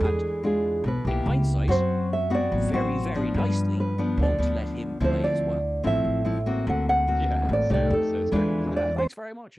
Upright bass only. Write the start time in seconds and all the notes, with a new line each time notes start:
0.00 E2
0.84 B1
1.05 B1
1.26 C#2
1.68 F#2
2.52 A1
2.72 A1
3.34 G2
4.17 D2
4.38 D2
5.00 D2
5.84 A1
6.04 A1
6.67 D2
7.49 A1
7.70 C2
7.90 F2
8.32 E2